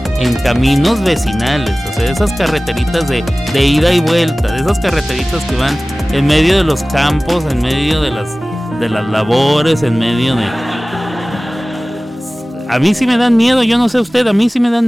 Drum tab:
HH |x--x--x-x-x-x-----o--x--x--x--x--x--x-x-x-x-----|x--x--x-x-x-x-----x--x--x--x--x--x--x-x-x-x-----|x--x--x-x-x-x-x-x-o--x--x--x--x--x--x--x--x-x-x-|x--x--x--x--x-----x--x--x--x--x--x--x-----x-----|
CP |------x-----------------x-----------------------|------------------------x-----------------------|------x-----------------x-----------------------|------------------------x-----------------------|
SD |------o-----------------o-----------------------|------------------------o-----------------------|------o-----------------o-----------------------|------------------------o-----------------------|
BD |o--------o-----o-----------------o--------------|o--------o-----o-----------------o--------------|o--------o-----o-----------------o--------o-----|o--------o--------o--------------o--------o-----|

HH |x--x--x--x--x-----x--x--x--x--x--x--x-----x-----|------------------------------------------------|------------------------------------------------|------------------------------------------------|
CP |------------------------x-----------------------|------------------------------------------------|------------------------------------------------|------------------------------------------------|
SD |------------------------o-----------------------|------------------------------------------------|------------------------------------------------|------------------------------------------------|
BD |o-----------------o-----------o-----------o-----|------------------------------------------------|------------------------------------------------|------------------------------------------------|

HH |------------------------------------------------|
CP |------------------------------------------------|
SD |------------------------------------------------|
BD |------------------------------------------------|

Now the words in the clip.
en caminos vecinales, o sea, esas carreteritas de, de ida y vuelta, de esas carreteritas que van en medio de los campos, en medio de las, de las labores, en medio de, a mí sí me dan miedo, yo no sé usted, a mí sí me dan